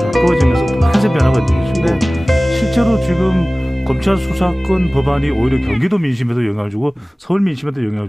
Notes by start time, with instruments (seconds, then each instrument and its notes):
Already playing: clean electric guitar F3 G#3 C4 F4, electric slide guitar C5
0.00 closed hi-hat
0.13 analog synth bass B1, electric slide guitar B4, synth bell F5 D6, closed hi-hat
0.28 closed hi-hat
0.39 analog synth bass C2, clean electric guitar C3 G3 B3, kick, closed hi-hat
0.45 clean electric guitar E4
0.55 synth bell G5 E6
0.67 analog synth bass C2, closed hi-hat
0.81 synth bell F5 D6, kick, closed hi-hat
0.94 analog synth bass C3, snare, closed hi-hat
1.20 analog synth bass C2, synth bell E5 C6, kick, closed hi-hat
1.34 closed hi-hat
1.47 clean electric guitar C3 G3 B3 E4, kick, closed hi-hat
1.75 closed hi-hat
1.88 closed hi-hat
2.01 analog synth bass E2, clean electric guitar C3 G3 B3 E4, snare, closed hi-hat
2.15 closed hi-hat
2.25 analog synth bass C2, clean electric guitar C3, kick, crash
2.29 clean electric guitar G3, electric slide guitar C5, synth bell E5
2.36 clean electric guitar E4